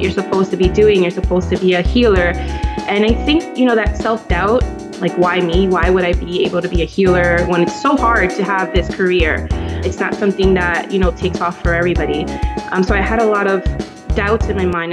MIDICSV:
0, 0, Header, 1, 5, 480
1, 0, Start_track
1, 0, Key_signature, 4, "minor"
1, 0, Tempo, 612245
1, 1695, Time_signature, 4, 2, 24, 8
1, 11548, End_track
2, 0, Start_track
2, 0, Title_t, "Flute"
2, 0, Program_c, 0, 73
2, 1702, Note_on_c, 0, 78, 104
2, 1915, Note_off_c, 0, 78, 0
2, 1938, Note_on_c, 0, 80, 110
2, 2387, Note_off_c, 0, 80, 0
2, 2422, Note_on_c, 0, 78, 86
2, 2870, Note_off_c, 0, 78, 0
2, 2890, Note_on_c, 0, 75, 86
2, 3108, Note_off_c, 0, 75, 0
2, 5539, Note_on_c, 0, 78, 100
2, 5753, Note_off_c, 0, 78, 0
2, 5771, Note_on_c, 0, 80, 104
2, 6224, Note_off_c, 0, 80, 0
2, 6256, Note_on_c, 0, 78, 82
2, 6707, Note_off_c, 0, 78, 0
2, 6740, Note_on_c, 0, 75, 94
2, 6953, Note_off_c, 0, 75, 0
2, 9379, Note_on_c, 0, 78, 101
2, 9593, Note_off_c, 0, 78, 0
2, 9615, Note_on_c, 0, 80, 114
2, 10066, Note_off_c, 0, 80, 0
2, 10100, Note_on_c, 0, 78, 88
2, 10549, Note_off_c, 0, 78, 0
2, 10570, Note_on_c, 0, 75, 85
2, 10788, Note_off_c, 0, 75, 0
2, 11548, End_track
3, 0, Start_track
3, 0, Title_t, "Grand piano"
3, 0, Program_c, 1, 0
3, 0, Note_on_c, 1, 55, 89
3, 0, Note_on_c, 1, 57, 86
3, 0, Note_on_c, 1, 62, 87
3, 0, Note_on_c, 1, 64, 92
3, 0, Note_on_c, 1, 66, 103
3, 112, Note_off_c, 1, 55, 0
3, 114, Note_off_c, 1, 57, 0
3, 116, Note_off_c, 1, 62, 0
3, 118, Note_off_c, 1, 64, 0
3, 120, Note_off_c, 1, 66, 0
3, 137, Note_on_c, 1, 55, 98
3, 142, Note_on_c, 1, 57, 99
3, 146, Note_on_c, 1, 62, 86
3, 150, Note_on_c, 1, 64, 93
3, 154, Note_on_c, 1, 66, 103
3, 464, Note_off_c, 1, 55, 0
3, 466, Note_off_c, 1, 57, 0
3, 468, Note_off_c, 1, 62, 0
3, 470, Note_off_c, 1, 64, 0
3, 472, Note_off_c, 1, 66, 0
3, 481, Note_on_c, 1, 55, 101
3, 485, Note_on_c, 1, 57, 92
3, 489, Note_on_c, 1, 62, 95
3, 493, Note_on_c, 1, 64, 88
3, 498, Note_on_c, 1, 66, 104
3, 1485, Note_off_c, 1, 55, 0
3, 1487, Note_off_c, 1, 57, 0
3, 1489, Note_off_c, 1, 62, 0
3, 1491, Note_off_c, 1, 64, 0
3, 1493, Note_off_c, 1, 66, 0
3, 1689, Note_on_c, 1, 59, 90
3, 1693, Note_on_c, 1, 61, 93
3, 1697, Note_on_c, 1, 63, 87
3, 1701, Note_on_c, 1, 64, 89
3, 1706, Note_on_c, 1, 66, 105
3, 2251, Note_off_c, 1, 59, 0
3, 2253, Note_off_c, 1, 61, 0
3, 2255, Note_off_c, 1, 63, 0
3, 2257, Note_off_c, 1, 64, 0
3, 2260, Note_off_c, 1, 66, 0
3, 2403, Note_on_c, 1, 59, 96
3, 2408, Note_on_c, 1, 61, 89
3, 2411, Note_on_c, 1, 63, 88
3, 2415, Note_on_c, 1, 64, 89
3, 2420, Note_on_c, 1, 66, 100
3, 2632, Note_off_c, 1, 59, 0
3, 2634, Note_off_c, 1, 61, 0
3, 2636, Note_off_c, 1, 63, 0
3, 2638, Note_off_c, 1, 64, 0
3, 2640, Note_off_c, 1, 66, 0
3, 2651, Note_on_c, 1, 59, 97
3, 2655, Note_on_c, 1, 61, 87
3, 2659, Note_on_c, 1, 63, 83
3, 2663, Note_on_c, 1, 64, 86
3, 2668, Note_on_c, 1, 66, 109
3, 3544, Note_off_c, 1, 59, 0
3, 3546, Note_off_c, 1, 61, 0
3, 3548, Note_off_c, 1, 63, 0
3, 3550, Note_off_c, 1, 64, 0
3, 3552, Note_off_c, 1, 66, 0
3, 3607, Note_on_c, 1, 55, 89
3, 3611, Note_on_c, 1, 57, 88
3, 3615, Note_on_c, 1, 62, 88
3, 3619, Note_on_c, 1, 64, 90
3, 3623, Note_on_c, 1, 66, 101
3, 3952, Note_off_c, 1, 55, 0
3, 3953, Note_off_c, 1, 57, 0
3, 3956, Note_off_c, 1, 62, 0
3, 3958, Note_off_c, 1, 64, 0
3, 3960, Note_off_c, 1, 66, 0
3, 3978, Note_on_c, 1, 55, 95
3, 3982, Note_on_c, 1, 57, 93
3, 3986, Note_on_c, 1, 62, 86
3, 3989, Note_on_c, 1, 64, 90
3, 3994, Note_on_c, 1, 66, 102
3, 4304, Note_off_c, 1, 55, 0
3, 4307, Note_off_c, 1, 57, 0
3, 4308, Note_off_c, 1, 62, 0
3, 4310, Note_off_c, 1, 64, 0
3, 4312, Note_off_c, 1, 66, 0
3, 4320, Note_on_c, 1, 55, 99
3, 4324, Note_on_c, 1, 57, 94
3, 4328, Note_on_c, 1, 62, 92
3, 4332, Note_on_c, 1, 64, 90
3, 4336, Note_on_c, 1, 66, 100
3, 5325, Note_off_c, 1, 55, 0
3, 5327, Note_off_c, 1, 57, 0
3, 5329, Note_off_c, 1, 62, 0
3, 5331, Note_off_c, 1, 64, 0
3, 5332, Note_off_c, 1, 66, 0
3, 5527, Note_on_c, 1, 59, 92
3, 5531, Note_on_c, 1, 61, 88
3, 5535, Note_on_c, 1, 63, 91
3, 5539, Note_on_c, 1, 64, 91
3, 5543, Note_on_c, 1, 66, 105
3, 6090, Note_off_c, 1, 59, 0
3, 6092, Note_off_c, 1, 61, 0
3, 6094, Note_off_c, 1, 63, 0
3, 6096, Note_off_c, 1, 64, 0
3, 6098, Note_off_c, 1, 66, 0
3, 6242, Note_on_c, 1, 59, 97
3, 6247, Note_on_c, 1, 61, 84
3, 6250, Note_on_c, 1, 63, 86
3, 6254, Note_on_c, 1, 64, 90
3, 6259, Note_on_c, 1, 66, 98
3, 6471, Note_off_c, 1, 59, 0
3, 6473, Note_off_c, 1, 61, 0
3, 6475, Note_off_c, 1, 63, 0
3, 6477, Note_off_c, 1, 64, 0
3, 6479, Note_off_c, 1, 66, 0
3, 6488, Note_on_c, 1, 59, 94
3, 6493, Note_on_c, 1, 61, 89
3, 6497, Note_on_c, 1, 63, 83
3, 6501, Note_on_c, 1, 64, 86
3, 6504, Note_on_c, 1, 66, 107
3, 7383, Note_off_c, 1, 59, 0
3, 7385, Note_off_c, 1, 61, 0
3, 7387, Note_off_c, 1, 63, 0
3, 7389, Note_off_c, 1, 64, 0
3, 7391, Note_off_c, 1, 66, 0
3, 7447, Note_on_c, 1, 55, 91
3, 7451, Note_on_c, 1, 57, 86
3, 7455, Note_on_c, 1, 62, 85
3, 7459, Note_on_c, 1, 64, 91
3, 7463, Note_on_c, 1, 66, 100
3, 7792, Note_off_c, 1, 55, 0
3, 7793, Note_off_c, 1, 57, 0
3, 7796, Note_off_c, 1, 62, 0
3, 7797, Note_off_c, 1, 64, 0
3, 7800, Note_off_c, 1, 66, 0
3, 7816, Note_on_c, 1, 55, 97
3, 7820, Note_on_c, 1, 57, 96
3, 7824, Note_on_c, 1, 62, 88
3, 7828, Note_on_c, 1, 64, 87
3, 7832, Note_on_c, 1, 66, 108
3, 8143, Note_off_c, 1, 55, 0
3, 8146, Note_off_c, 1, 57, 0
3, 8147, Note_off_c, 1, 62, 0
3, 8149, Note_off_c, 1, 64, 0
3, 8151, Note_off_c, 1, 66, 0
3, 8160, Note_on_c, 1, 55, 101
3, 8163, Note_on_c, 1, 57, 93
3, 8167, Note_on_c, 1, 62, 93
3, 8171, Note_on_c, 1, 64, 91
3, 8175, Note_on_c, 1, 66, 101
3, 9164, Note_off_c, 1, 55, 0
3, 9166, Note_off_c, 1, 57, 0
3, 9168, Note_off_c, 1, 62, 0
3, 9170, Note_off_c, 1, 64, 0
3, 9172, Note_off_c, 1, 66, 0
3, 9368, Note_on_c, 1, 59, 90
3, 9371, Note_on_c, 1, 61, 92
3, 9375, Note_on_c, 1, 63, 89
3, 9379, Note_on_c, 1, 64, 91
3, 9384, Note_on_c, 1, 66, 102
3, 9931, Note_off_c, 1, 59, 0
3, 9932, Note_off_c, 1, 61, 0
3, 9934, Note_off_c, 1, 63, 0
3, 9936, Note_off_c, 1, 64, 0
3, 9939, Note_off_c, 1, 66, 0
3, 10083, Note_on_c, 1, 59, 94
3, 10087, Note_on_c, 1, 61, 87
3, 10091, Note_on_c, 1, 63, 92
3, 10095, Note_on_c, 1, 64, 90
3, 10099, Note_on_c, 1, 66, 98
3, 10312, Note_off_c, 1, 59, 0
3, 10313, Note_off_c, 1, 61, 0
3, 10316, Note_off_c, 1, 63, 0
3, 10317, Note_off_c, 1, 64, 0
3, 10320, Note_off_c, 1, 66, 0
3, 10331, Note_on_c, 1, 59, 96
3, 10335, Note_on_c, 1, 61, 91
3, 10339, Note_on_c, 1, 63, 83
3, 10343, Note_on_c, 1, 64, 87
3, 10347, Note_on_c, 1, 66, 107
3, 11224, Note_off_c, 1, 59, 0
3, 11226, Note_off_c, 1, 61, 0
3, 11228, Note_off_c, 1, 63, 0
3, 11230, Note_off_c, 1, 64, 0
3, 11232, Note_off_c, 1, 66, 0
3, 11288, Note_on_c, 1, 55, 89
3, 11292, Note_on_c, 1, 57, 87
3, 11296, Note_on_c, 1, 62, 89
3, 11300, Note_on_c, 1, 64, 91
3, 11304, Note_on_c, 1, 66, 100
3, 11548, Note_off_c, 1, 55, 0
3, 11548, Note_off_c, 1, 57, 0
3, 11548, Note_off_c, 1, 62, 0
3, 11548, Note_off_c, 1, 64, 0
3, 11548, Note_off_c, 1, 66, 0
3, 11548, End_track
4, 0, Start_track
4, 0, Title_t, "Analog synth bass"
4, 0, Program_c, 2, 38
4, 0, Note_on_c, 2, 40, 107
4, 93, Note_off_c, 2, 40, 0
4, 508, Note_on_c, 2, 38, 96
4, 707, Note_off_c, 2, 38, 0
4, 1111, Note_on_c, 2, 40, 97
4, 1201, Note_off_c, 2, 40, 0
4, 1455, Note_on_c, 2, 36, 97
4, 1659, Note_off_c, 2, 36, 0
4, 1697, Note_on_c, 2, 37, 118
4, 2013, Note_off_c, 2, 37, 0
4, 2429, Note_on_c, 2, 35, 100
4, 2627, Note_off_c, 2, 35, 0
4, 3032, Note_on_c, 2, 37, 86
4, 3121, Note_off_c, 2, 37, 0
4, 3374, Note_on_c, 2, 39, 96
4, 3579, Note_off_c, 2, 39, 0
4, 5537, Note_on_c, 2, 37, 113
4, 5853, Note_off_c, 2, 37, 0
4, 6257, Note_on_c, 2, 35, 94
4, 6460, Note_off_c, 2, 35, 0
4, 6870, Note_on_c, 2, 37, 92
4, 6960, Note_off_c, 2, 37, 0
4, 7213, Note_on_c, 2, 39, 91
4, 7418, Note_off_c, 2, 39, 0
4, 7455, Note_on_c, 2, 40, 108
4, 7772, Note_off_c, 2, 40, 0
4, 8187, Note_on_c, 2, 38, 97
4, 8386, Note_off_c, 2, 38, 0
4, 8791, Note_on_c, 2, 40, 94
4, 8881, Note_off_c, 2, 40, 0
4, 9134, Note_on_c, 2, 36, 95
4, 9338, Note_off_c, 2, 36, 0
4, 9376, Note_on_c, 2, 37, 115
4, 9692, Note_off_c, 2, 37, 0
4, 10108, Note_on_c, 2, 35, 99
4, 10306, Note_off_c, 2, 35, 0
4, 10711, Note_on_c, 2, 37, 92
4, 10801, Note_off_c, 2, 37, 0
4, 11055, Note_on_c, 2, 39, 93
4, 11259, Note_off_c, 2, 39, 0
4, 11296, Note_on_c, 2, 40, 110
4, 11548, Note_off_c, 2, 40, 0
4, 11548, End_track
5, 0, Start_track
5, 0, Title_t, "Drums"
5, 18, Note_on_c, 9, 38, 38
5, 24, Note_on_c, 9, 42, 77
5, 96, Note_off_c, 9, 38, 0
5, 102, Note_off_c, 9, 42, 0
5, 139, Note_on_c, 9, 42, 57
5, 217, Note_off_c, 9, 42, 0
5, 256, Note_on_c, 9, 38, 113
5, 335, Note_off_c, 9, 38, 0
5, 396, Note_on_c, 9, 42, 56
5, 474, Note_off_c, 9, 42, 0
5, 493, Note_on_c, 9, 42, 81
5, 506, Note_on_c, 9, 36, 93
5, 571, Note_off_c, 9, 42, 0
5, 585, Note_off_c, 9, 36, 0
5, 637, Note_on_c, 9, 42, 60
5, 716, Note_off_c, 9, 42, 0
5, 743, Note_on_c, 9, 42, 94
5, 822, Note_off_c, 9, 42, 0
5, 864, Note_on_c, 9, 42, 53
5, 942, Note_off_c, 9, 42, 0
5, 968, Note_on_c, 9, 42, 57
5, 969, Note_on_c, 9, 36, 94
5, 1047, Note_off_c, 9, 36, 0
5, 1047, Note_off_c, 9, 42, 0
5, 1116, Note_on_c, 9, 42, 50
5, 1194, Note_off_c, 9, 42, 0
5, 1216, Note_on_c, 9, 38, 123
5, 1294, Note_off_c, 9, 38, 0
5, 1345, Note_on_c, 9, 42, 56
5, 1352, Note_on_c, 9, 38, 32
5, 1424, Note_off_c, 9, 42, 0
5, 1430, Note_off_c, 9, 38, 0
5, 1453, Note_on_c, 9, 36, 97
5, 1466, Note_on_c, 9, 42, 89
5, 1531, Note_off_c, 9, 36, 0
5, 1544, Note_off_c, 9, 42, 0
5, 1588, Note_on_c, 9, 42, 55
5, 1666, Note_off_c, 9, 42, 0
5, 1695, Note_on_c, 9, 36, 121
5, 1698, Note_on_c, 9, 42, 94
5, 1773, Note_off_c, 9, 36, 0
5, 1776, Note_off_c, 9, 42, 0
5, 1834, Note_on_c, 9, 42, 62
5, 1912, Note_off_c, 9, 42, 0
5, 1944, Note_on_c, 9, 42, 79
5, 2022, Note_off_c, 9, 42, 0
5, 2059, Note_on_c, 9, 42, 58
5, 2067, Note_on_c, 9, 36, 97
5, 2137, Note_off_c, 9, 42, 0
5, 2145, Note_off_c, 9, 36, 0
5, 2177, Note_on_c, 9, 38, 112
5, 2255, Note_off_c, 9, 38, 0
5, 2315, Note_on_c, 9, 42, 55
5, 2394, Note_off_c, 9, 42, 0
5, 2412, Note_on_c, 9, 42, 81
5, 2426, Note_on_c, 9, 36, 94
5, 2491, Note_off_c, 9, 42, 0
5, 2505, Note_off_c, 9, 36, 0
5, 2558, Note_on_c, 9, 42, 63
5, 2636, Note_off_c, 9, 42, 0
5, 2665, Note_on_c, 9, 42, 93
5, 2743, Note_off_c, 9, 42, 0
5, 2784, Note_on_c, 9, 42, 55
5, 2862, Note_off_c, 9, 42, 0
5, 2890, Note_on_c, 9, 42, 58
5, 2968, Note_off_c, 9, 42, 0
5, 3030, Note_on_c, 9, 36, 92
5, 3036, Note_on_c, 9, 42, 50
5, 3108, Note_off_c, 9, 36, 0
5, 3114, Note_off_c, 9, 42, 0
5, 3136, Note_on_c, 9, 38, 123
5, 3214, Note_off_c, 9, 38, 0
5, 3265, Note_on_c, 9, 42, 55
5, 3343, Note_off_c, 9, 42, 0
5, 3373, Note_on_c, 9, 36, 93
5, 3385, Note_on_c, 9, 42, 88
5, 3451, Note_off_c, 9, 36, 0
5, 3464, Note_off_c, 9, 42, 0
5, 3508, Note_on_c, 9, 42, 52
5, 3586, Note_off_c, 9, 42, 0
5, 3614, Note_on_c, 9, 36, 120
5, 3618, Note_on_c, 9, 42, 90
5, 3693, Note_off_c, 9, 36, 0
5, 3696, Note_off_c, 9, 42, 0
5, 3753, Note_on_c, 9, 42, 59
5, 3832, Note_off_c, 9, 42, 0
5, 3856, Note_on_c, 9, 38, 40
5, 3863, Note_on_c, 9, 42, 77
5, 3935, Note_off_c, 9, 38, 0
5, 3941, Note_off_c, 9, 42, 0
5, 3978, Note_on_c, 9, 42, 58
5, 4056, Note_off_c, 9, 42, 0
5, 4095, Note_on_c, 9, 38, 113
5, 4173, Note_off_c, 9, 38, 0
5, 4234, Note_on_c, 9, 42, 54
5, 4313, Note_off_c, 9, 42, 0
5, 4331, Note_on_c, 9, 42, 81
5, 4345, Note_on_c, 9, 36, 92
5, 4409, Note_off_c, 9, 42, 0
5, 4424, Note_off_c, 9, 36, 0
5, 4476, Note_on_c, 9, 42, 60
5, 4554, Note_off_c, 9, 42, 0
5, 4571, Note_on_c, 9, 36, 101
5, 4583, Note_on_c, 9, 42, 95
5, 4649, Note_off_c, 9, 36, 0
5, 4661, Note_off_c, 9, 42, 0
5, 4703, Note_on_c, 9, 42, 52
5, 4782, Note_off_c, 9, 42, 0
5, 4808, Note_on_c, 9, 36, 93
5, 4809, Note_on_c, 9, 42, 56
5, 4887, Note_off_c, 9, 36, 0
5, 4887, Note_off_c, 9, 42, 0
5, 4955, Note_on_c, 9, 42, 49
5, 5034, Note_off_c, 9, 42, 0
5, 5055, Note_on_c, 9, 38, 122
5, 5134, Note_off_c, 9, 38, 0
5, 5185, Note_on_c, 9, 42, 52
5, 5191, Note_on_c, 9, 38, 32
5, 5263, Note_off_c, 9, 42, 0
5, 5270, Note_off_c, 9, 38, 0
5, 5292, Note_on_c, 9, 36, 95
5, 5305, Note_on_c, 9, 42, 87
5, 5370, Note_off_c, 9, 36, 0
5, 5383, Note_off_c, 9, 42, 0
5, 5428, Note_on_c, 9, 42, 53
5, 5506, Note_off_c, 9, 42, 0
5, 5536, Note_on_c, 9, 42, 90
5, 5615, Note_off_c, 9, 42, 0
5, 5672, Note_on_c, 9, 42, 62
5, 5750, Note_off_c, 9, 42, 0
5, 5776, Note_on_c, 9, 38, 39
5, 5782, Note_on_c, 9, 42, 76
5, 5854, Note_off_c, 9, 38, 0
5, 5860, Note_off_c, 9, 42, 0
5, 5898, Note_on_c, 9, 42, 58
5, 5976, Note_off_c, 9, 42, 0
5, 6015, Note_on_c, 9, 38, 115
5, 6093, Note_off_c, 9, 38, 0
5, 6154, Note_on_c, 9, 42, 57
5, 6233, Note_off_c, 9, 42, 0
5, 6251, Note_on_c, 9, 42, 82
5, 6329, Note_off_c, 9, 42, 0
5, 6396, Note_on_c, 9, 42, 62
5, 6474, Note_off_c, 9, 42, 0
5, 6502, Note_on_c, 9, 42, 93
5, 6581, Note_off_c, 9, 42, 0
5, 6622, Note_on_c, 9, 42, 52
5, 6701, Note_off_c, 9, 42, 0
5, 6729, Note_on_c, 9, 42, 58
5, 6807, Note_off_c, 9, 42, 0
5, 6868, Note_on_c, 9, 36, 93
5, 6874, Note_on_c, 9, 42, 49
5, 6947, Note_off_c, 9, 36, 0
5, 6953, Note_off_c, 9, 42, 0
5, 6974, Note_on_c, 9, 38, 122
5, 7052, Note_off_c, 9, 38, 0
5, 7104, Note_on_c, 9, 42, 55
5, 7182, Note_off_c, 9, 42, 0
5, 7211, Note_on_c, 9, 36, 95
5, 7224, Note_on_c, 9, 42, 87
5, 7290, Note_off_c, 9, 36, 0
5, 7302, Note_off_c, 9, 42, 0
5, 7346, Note_on_c, 9, 42, 52
5, 7425, Note_off_c, 9, 42, 0
5, 7453, Note_on_c, 9, 36, 121
5, 7457, Note_on_c, 9, 42, 89
5, 7532, Note_off_c, 9, 36, 0
5, 7535, Note_off_c, 9, 42, 0
5, 7593, Note_on_c, 9, 42, 62
5, 7672, Note_off_c, 9, 42, 0
5, 7696, Note_on_c, 9, 38, 39
5, 7703, Note_on_c, 9, 42, 78
5, 7775, Note_off_c, 9, 38, 0
5, 7781, Note_off_c, 9, 42, 0
5, 7818, Note_on_c, 9, 42, 59
5, 7897, Note_off_c, 9, 42, 0
5, 7936, Note_on_c, 9, 38, 113
5, 8014, Note_off_c, 9, 38, 0
5, 8075, Note_on_c, 9, 42, 54
5, 8153, Note_off_c, 9, 42, 0
5, 8171, Note_on_c, 9, 42, 82
5, 8185, Note_on_c, 9, 36, 93
5, 8250, Note_off_c, 9, 42, 0
5, 8264, Note_off_c, 9, 36, 0
5, 8316, Note_on_c, 9, 42, 62
5, 8394, Note_off_c, 9, 42, 0
5, 8422, Note_on_c, 9, 42, 94
5, 8500, Note_off_c, 9, 42, 0
5, 8542, Note_on_c, 9, 42, 55
5, 8621, Note_off_c, 9, 42, 0
5, 8648, Note_on_c, 9, 36, 90
5, 8649, Note_on_c, 9, 42, 58
5, 8727, Note_off_c, 9, 36, 0
5, 8727, Note_off_c, 9, 42, 0
5, 8796, Note_on_c, 9, 42, 52
5, 8874, Note_off_c, 9, 42, 0
5, 8895, Note_on_c, 9, 38, 120
5, 8974, Note_off_c, 9, 38, 0
5, 9024, Note_on_c, 9, 42, 57
5, 9103, Note_off_c, 9, 42, 0
5, 9132, Note_on_c, 9, 36, 94
5, 9144, Note_on_c, 9, 42, 87
5, 9210, Note_off_c, 9, 36, 0
5, 9223, Note_off_c, 9, 42, 0
5, 9267, Note_on_c, 9, 42, 54
5, 9345, Note_off_c, 9, 42, 0
5, 9374, Note_on_c, 9, 36, 119
5, 9377, Note_on_c, 9, 42, 91
5, 9452, Note_off_c, 9, 36, 0
5, 9455, Note_off_c, 9, 42, 0
5, 9513, Note_on_c, 9, 42, 58
5, 9591, Note_off_c, 9, 42, 0
5, 9616, Note_on_c, 9, 38, 40
5, 9623, Note_on_c, 9, 42, 75
5, 9695, Note_off_c, 9, 38, 0
5, 9701, Note_off_c, 9, 42, 0
5, 9738, Note_on_c, 9, 42, 59
5, 9746, Note_on_c, 9, 36, 99
5, 9816, Note_off_c, 9, 42, 0
5, 9824, Note_off_c, 9, 36, 0
5, 9856, Note_on_c, 9, 38, 117
5, 9934, Note_off_c, 9, 38, 0
5, 9995, Note_on_c, 9, 42, 55
5, 10074, Note_off_c, 9, 42, 0
5, 10091, Note_on_c, 9, 42, 85
5, 10106, Note_on_c, 9, 36, 91
5, 10170, Note_off_c, 9, 42, 0
5, 10184, Note_off_c, 9, 36, 0
5, 10237, Note_on_c, 9, 42, 60
5, 10316, Note_off_c, 9, 42, 0
5, 10343, Note_on_c, 9, 42, 92
5, 10422, Note_off_c, 9, 42, 0
5, 10464, Note_on_c, 9, 42, 53
5, 10542, Note_off_c, 9, 42, 0
5, 10569, Note_on_c, 9, 42, 58
5, 10648, Note_off_c, 9, 42, 0
5, 10709, Note_on_c, 9, 36, 92
5, 10715, Note_on_c, 9, 42, 52
5, 10788, Note_off_c, 9, 36, 0
5, 10793, Note_off_c, 9, 42, 0
5, 10815, Note_on_c, 9, 38, 124
5, 10894, Note_off_c, 9, 38, 0
5, 10946, Note_on_c, 9, 42, 53
5, 11024, Note_off_c, 9, 42, 0
5, 11053, Note_on_c, 9, 36, 97
5, 11066, Note_on_c, 9, 42, 85
5, 11131, Note_off_c, 9, 36, 0
5, 11144, Note_off_c, 9, 42, 0
5, 11188, Note_on_c, 9, 42, 54
5, 11267, Note_off_c, 9, 42, 0
5, 11295, Note_on_c, 9, 36, 116
5, 11298, Note_on_c, 9, 42, 91
5, 11373, Note_off_c, 9, 36, 0
5, 11376, Note_off_c, 9, 42, 0
5, 11434, Note_on_c, 9, 42, 61
5, 11513, Note_off_c, 9, 42, 0
5, 11548, End_track
0, 0, End_of_file